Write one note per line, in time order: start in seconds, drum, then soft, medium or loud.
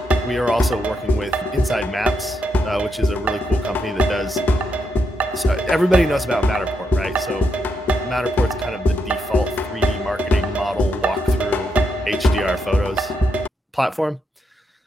0.10 bombo rim medium
0.10 bombo low medium
0.10 cowbell medium
0.10 djembe bass medium
0.24 djembe slap soft
0.47 bombo rim soft
0.47 cowbell soft
0.47 djembe slap soft
0.47 djembe tone medium
0.60 bombo low medium
0.60 djembe slap medium
0.60 djembe bass medium
0.73 bombo rim medium
0.85 cowbell soft
0.98 bombo rim soft
1.09 bombo low medium
1.09 djembe bass medium
1.22 djembe slap soft
1.33 bombo rim medium
1.33 cowbell soft
1.46 djembe tone soft
1.58 bombo low medium
1.58 djembe bass medium
1.70 cowbell soft
1.82 djembe slap medium
1.95 djembe slap soft
2.06 bombo rim medium
2.06 bombo low medium
2.06 cowbell soft
2.06 djembe bass medium
2.19 djembe slap soft
2.42 bombo rim soft
2.42 cowbell soft
2.42 djembe slap soft
2.54 bombo low medium
2.54 djembe slap medium
2.54 djembe bass medium
2.80 cowbell soft
3.02 bombo low medium
3.02 djembe bass medium
3.16 djembe slap soft
3.27 bombo rim medium
3.27 cowbell soft
3.27 djembe slap soft
3.41 djembe tone soft
3.51 bombo low medium
3.51 djembe bass medium
3.65 cowbell soft
3.75 djembe slap medium
3.89 djembe slap soft
4.00 bombo rim medium
4.00 bombo low medium
4.00 cowbell medium
4.00 djembe bass medium
4.12 djembe slap soft
4.36 cowbell soft
4.36 djembe tone medium
4.48 bombo low medium
4.48 djembe slap medium
4.48 djembe bass medium
4.61 bombo rim medium
4.72 bombo rim soft
4.72 cowbell soft
4.72 djembe slap soft
4.84 bombo rim soft
4.84 djembe slap soft
4.96 bombo rim soft
4.96 bombo low medium
4.96 djembe slap soft
4.96 djembe bass medium
5.20 bombo rim medium
5.20 cowbell soft
5.34 bombo rim soft
5.34 djembe tone soft
5.45 bombo low medium
5.45 djembe bass medium
5.59 cowbell soft
5.69 djembe slap medium
5.82 djembe slap soft
5.94 bombo rim medium
5.94 bombo low medium
5.94 cowbell medium
5.94 djembe bass medium
6.08 djembe slap soft
6.31 bombo rim soft
6.31 cowbell soft
6.31 djembe slap soft
6.31 djembe tone soft
6.43 bombo low medium
6.43 djembe slap medium
6.43 djembe bass medium
6.55 bombo rim medium
6.67 cowbell soft
6.80 bombo rim soft
6.92 bombo low medium
6.92 djembe bass medium
7.04 djembe slap medium
7.15 bombo rim medium
7.15 cowbell soft
7.15 djembe slap soft
7.30 djembe tone medium
7.41 bombo low medium
7.41 djembe bass medium
7.54 cowbell soft
7.65 djembe slap medium
7.77 djembe slap soft
7.88 bombo rim medium
7.88 bombo low medium
7.88 cowbell medium
7.88 djembe bass medium
8.01 djembe slap soft
8.26 bombo rim soft
8.26 cowbell soft
8.26 djembe slap soft
8.26 djembe tone medium
8.38 bombo low medium
8.38 djembe slap medium
8.38 djembe bass medium
8.51 bombo rim medium
8.62 cowbell soft
8.75 bombo rim soft
8.86 bombo low medium
8.86 djembe bass medium
8.98 djembe slap medium
9.10 bombo rim medium
9.10 cowbell soft
9.10 djembe slap soft
9.34 bombo low medium
9.34 djembe bass medium
9.46 cowbell soft
9.58 djembe slap medium
9.71 djembe slap soft
9.82 bombo rim medium
9.82 bombo low medium
9.82 cowbell medium
9.82 djembe bass medium
9.95 djembe slap soft
10.19 bombo rim soft
10.19 cowbell soft
10.19 djembe slap soft
10.19 djembe tone medium
10.31 bombo low medium
10.31 djembe slap medium
10.31 djembe bass medium
10.44 bombo rim medium
10.55 cowbell soft
10.69 bombo rim soft
10.79 bombo low medium
10.79 djembe bass medium
10.93 djembe slap medium
11.04 bombo rim medium
11.04 cowbell soft
11.04 djembe slap soft
11.17 djembe tone medium
11.28 bombo low medium
11.28 djembe bass medium
11.40 cowbell soft
11.52 djembe slap medium
11.65 djembe slap soft
11.76 bombo rim medium
11.76 bombo low medium
11.76 cowbell medium
11.76 djembe slap soft
11.76 djembe bass medium
11.89 bombo rim soft
11.89 djembe slap soft
12.13 cowbell soft
12.13 djembe slap soft
12.13 djembe tone medium
12.25 bombo rim soft
12.25 bombo low loud
12.25 djembe slap medium
12.25 djembe bass medium
12.38 bombo rim medium
12.48 cowbell soft
12.48 djembe slap soft
12.62 bombo rim soft
12.62 djembe slap soft
12.73 bombo low medium
12.73 djembe slap soft
12.73 djembe bass medium
12.86 djembe slap soft
12.97 bombo rim loud
12.97 cowbell soft
12.97 djembe slap soft
13.10 bombo rim soft
13.10 djembe tone medium
13.21 bombo rim soft
13.21 bombo low loud
13.21 djembe bass soft
13.34 bombo rim soft
13.34 cowbell soft
13.34 djembe bass soft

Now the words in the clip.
We are also working with Inside Maps, uh, which is a really cool company that does. Everybody knows about Matterport, right? So Matterport's kind of the default 3D marketing model walkthrough HDR photos platform.